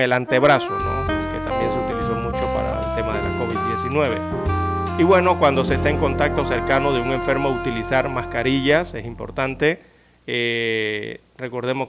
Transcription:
0.28 0.42 D#4 medium
0.41 0.70 F4 medium
0.68 1.08 G4 loud
0.79 1.97 F1 medium
0.79 kick soft
0.79 ride medium
1.06 1.19 F3 medium
1.06 1.19 G#3 soft
1.06 1.20 D#4 soft
1.06 1.46 D#4 medium
1.06 1.20 G4 medium
1.06 kick medium
1.06 ride medium
1.20 hi-hat pedal medium
1.47 1.93 C4 medium
1.47 ride soft
1.60 1.85 F3 medium
1.60 1.85 G#3 medium
1.60 1.86 D#4 soft
1.60 1.86 G#4 medium
1.60 ride medium
1.91 2.30 A#3 medium
2.01 3.19 C2 medium
2.01 kick soft
2.01 ride medium
2.28 kick medium
2.32 2.74 C4 medium
2.41 hi-hat pedal medium
2.41 ride medium
2.68 ride soft
2.73 3.15 E4 loud
2.82 ride medium
3.10 3.62 F3 medium
3.10 3.62 G#3 soft
3.10 3.62 D#4 soft
3.10 3.53 F4 medium
3.10 3.62 G4 medium
3.23 4.28 F2 medium
3.23 kick soft
3.23 ride medium
3.50 snare medium
3.50 ride medium
3.55 3.91 G4 medium
3.64 hi-hat pedal medium
3.91 ride soft
4.05 4.45 D#4 medium
4.05 ride medium
4.31 4.45 C3 medium
4.31 4.84 F3 medium
4.31 4.84 G#3 medium
4.31 4.84 D#4 medium
4.31 4.85 G4 medium
4.45 5.64 F2 medium
4.45 4.90 G4 medium
4.45 kick soft
4.45 ride medium
4.86 5.56 F4 medium
4.86 hi-hat pedal medium
4.86 ride medium
5.14 ride soft
5.27 ride medium
5.54 9.59 F2 medium
5.54 5.62 F3 medium
5.54 5.68 G#3 medium
5.54 5.69 D#4 medium
5.54 5.69 G4 medium
5.54 ride soft
5.64 9.62 F3 medium
5.64 crash medium
5.68 9.60 F1 medium
5.68 9.65 G#3 medium
5.68 8.91 F4 medium
5.68 kick medium
5.76 9.68 D#4 medium
5.83 9.71 G4 medium
5.95 cymbal swell soft
6.10 9.61 A#4 soft
6.18 9.64 D#5 soft
6.25 9.68 G5 soft
6.35 9.73 A#5 soft
6.45 9.78 D#6 soft
6.55 9.83 G6 soft
6.67 9.89 A#6 soft

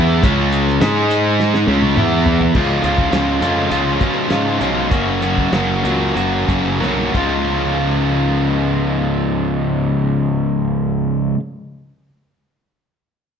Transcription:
0.00 0.21 E2 medium
0.00 0.22 E3 loud
0.00 0.23 B3 loud
0.00 0.23 E4 loud
0.23 0.77 C#2 loud
0.23 0.80 C#3 loud
0.23 0.80 G#3 loud
0.23 0.81 C#4 loud
0.23 kick loud
0.23 closed hi-hat medium
0.53 closed hi-hat medium
0.67 snare soft
0.81 1.64 G#2 loud
0.81 1.66 G#3 loud
0.81 1.67 D#4 medium
0.81 1.67 G#4 loud
0.81 snare loud
0.81 closed hi-hat medium
1.11 closed hi-hat medium
1.40 snare medium
1.54 snare medium
1.67 1.95 C#2 loud
1.67 1.96 C#3 medium
1.67 1.96 G#3 loud
1.67 1.96 C#4 medium
1.82 high tom medium
1.96 2.50 E2 medium
1.96 2.54 E3 medium
1.96 2.54 B3 medium
1.96 2.54 E4 loud
1.96 mid tom medium
2.26 floor tom medium
2.41 floor tom medium
2.55 2.80 C#2 medium
2.55 2.81 C#3 medium
2.55 2.82 F3 medium
2.55 2.82 G#3 loud
2.55 2.83 C#4 loud
2.55 2.83 F4 loud
2.55 kick loud
2.55 crash medium
2.83 3.09 C#2 medium
2.83 3.11 C#3 medium
2.83 3.11 F3 medium
2.83 3.12 G#3 medium
2.83 3.13 C#4 medium
2.83 3.13 F4 medium
2.83 closed hi-hat medium
2.98 kick medium
3.12 3.38 C#2 medium
3.12 3.40 C#3 medium
3.12 3.41 F3 medium
3.12 3.41 G#3 loud
3.12 3.42 C#4 loud
3.12 3.42 F4 loud
3.12 snare loud
3.12 closed hi-hat medium
3.41 3.67 F2 medium
3.41 3.69 C#3 medium
3.41 3.70 F3 medium
3.41 3.70 G#3 medium
3.41 3.71 C#4 medium
3.41 3.71 F4 medium
3.41 closed hi-hat medium
3.70 3.97 C#2 medium
3.70 3.99 C#3 medium
3.70 4.00 F3 medium
3.70 4.00 G#3 loud
3.70 4.01 C#4 medium
3.70 4.01 F4 medium
3.70 closed hi-hat medium
4.01 4.27 B2 medium
4.01 4.29 C#3 medium
4.01 4.29 F3 medium
4.01 4.30 G#3 medium
4.01 4.31 C#4 medium
4.01 4.30 F4 medium
4.01 kick medium
4.01 closed hi-hat medium
4.30 4.57 G#2 medium
4.30 4.59 C#3 medium
4.30 4.60 F3 medium
4.30 4.60 G#3 medium
4.30 4.61 C#4 medium
4.30 4.60 F4 medium
4.30 snare loud
4.30 closed hi-hat medium
4.60 4.87 B1 medium
4.60 4.89 C#3 medium
4.60 4.89 F3 medium
4.60 4.89 G#3 medium
4.60 4.90 C#4 medium
4.60 4.90 F4 medium
4.60 closed hi-hat medium
4.89 5.45 F#1 medium
4.89 5.20 F#2 medium
4.89 5.21 C#3 medium
4.89 5.21 F#3 medium
4.89 5.21 A#3 medium
4.89 5.22 C#4 loud
4.89 5.22 F#4 medium
4.89 kick loud
4.89 closed hi-hat medium
5.21 5.51 F#2 medium
5.21 5.51 C#3 medium
5.21 5.52 F#3 medium
5.21 5.52 A#3 medium
5.21 5.52 C#4 medium
5.21 5.52 F#4 medium
5.21 closed hi-hat medium
5.38 kick medium
5.52 5.80 F#1 medium
5.52 5.82 F#2 medium
5.52 5.83 C#3 medium
5.52 5.83 F#3 medium
5.52 5.83 A#3 loud
5.52 5.84 C#4 medium
5.52 5.84 F#4 loud
5.52 snare loud
5.52 closed hi-hat medium
5.83 6.12 C#2 medium
5.83 6.14 F#2 medium
5.83 6.14 C#3 medium
5.83 6.15 F#3 medium
5.83 6.15 A#3 medium
5.83 6.15 C#4 medium
5.83 6.16 F#4 medium
5.83 closed hi-hat medium
6.15 6.44 F#1 medium
6.15 6.46 F#2 medium
6.15 6.47 C#3 medium
6.15 6.47 F#3 medium
6.15 6.47 A#3 medium
6.15 6.47 C#4 medium
6.15 6.48 F#4 loud
6.15 closed hi-hat medium
6.47 6.77 F#1 medium
6.47 6.78 F#2 medium
6.47 6.79 C#3 medium
6.47 6.79 F#3 medium
6.47 6.79 A#3 medium
6.47 6.80 C#4 medium
6.47 6.80 F#4 medium
6.47 kick medium
6.47 closed hi-hat medium
6.79 7.10 B1 medium
6.79 7.13 F#2 medium
6.79 7.12 C#3 medium
6.79 7.14 F#3 medium
6.79 7.14 A#3 medium
6.79 7.14 C#4 medium
6.79 7.14 F#4 medium
6.79 snare medium
6.98 high tom medium
7.13 11.33 C#2 medium
7.13 11.36 C#3 medium
7.13 11.37 F3 medium
7.13 11.38 G#3 medium
7.13 11.39 C#4 medium
7.13 11.40 F4 loud
7.13 kick medium
7.13 ride medium

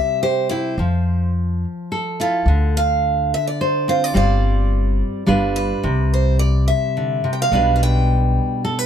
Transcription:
0.00 0.75 C3 medium
0.00 0.78 G3 medium
0.00 0.22 E5 medium
0.23 0.50 G4 soft
0.23 0.48 C5 medium
0.49 0.75 E4 soft
0.49 0.76 G4 medium
0.49 1.30 C5 medium
0.78 1.64 F2 medium
0.78 2.48 F3 medium
1.92 3.60 A4 medium
2.20 2.44 E4 soft
2.20 3.88 F4 medium
2.20 2.78 A4 medium
2.46 3.32 D2 medium
2.46 4.16 D3 medium
2.77 3.34 F5 medium
3.34 3.47 E5 medium
3.47 3.89 D5 medium
3.61 4.13 C5 medium
3.88 4.14 C4 soft
3.88 4.13 F4 soft
3.88 4.04 C5 medium
4.04 4.16 D5 medium
4.14 5.01 G1 medium
4.14 5.26 G3 medium
4.14 5.27 C4 soft
4.14 5.25 F4 soft
4.14 5.25 C5 medium
4.14 5.25 D5 medium
5.26 5.71 G1 medium
5.26 7.52 G3 medium
5.26 5.86 D4 soft
5.26 5.81 F4 soft
5.26 5.81 B4 medium
5.56 6.13 B4 medium
5.83 6.70 C2 medium
5.83 7.23 C3 medium
6.14 6.39 C5 medium
6.39 6.66 D5 medium
6.68 7.32 E5 medium
6.97 7.25 D3 soft
7.24 7.52 C3 medium
7.33 7.39 G5 medium
7.42 7.74 F5 medium
7.52 8.38 B1 medium
7.52 8.86 B2 medium
7.52 8.86 G3 soft
7.52 8.86 D4 soft
7.52 8.86 F4 soft
7.52 8.64 B4 soft
7.76 7.82 F5 medium
7.83 8.62 G5 medium
8.65 8.79 A4 medium
8.79 8.86 B4 soft

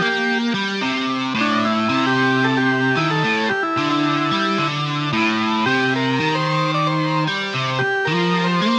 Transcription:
0.00 0.54 A#3 loud
0.00 0.38 G4 medium
0.55 0.81 G3 loud
0.81 1.34 C3 loud
1.35 1.89 A2 loud
1.41 1.66 D4 medium
1.65 2.06 E4 medium
1.89 2.96 C3 loud
2.07 2.47 G4 loud
2.44 2.58 A4 loud
2.57 2.99 G4 loud
2.97 3.24 D#3 loud
2.97 3.11 E4 medium
3.11 3.48 A4 loud
3.24 3.50 A2 loud
3.50 3.63 G4 loud
3.50 muted overdriven electric guitar stroke medium
3.63 3.89 E4 medium
3.77 4.31 D3 loud
3.90 4.68 E4 medium
4.31 4.58 G3 loud
4.58 5.11 D3 loud
5.13 5.66 A2 loud
5.66 6.19 C3 loud
5.66 5.94 G4 medium
5.96 6.36 A#4 medium
6.20 7.26 D#3 loud
6.35 6.72 C5 loud
6.74 6.88 D5 loud
6.87 7.24 C5 medium
7.27 7.53 G3 loud
7.54 7.80 C3 loud
7.79 8.07 G4 medium
7.79 muted overdriven electric guitar stroke medium
8.05 8.60 F3 loud
8.05 8.48 A#4 medium
8.44 8.79 C5 medium
8.61 8.79 A#3 loud

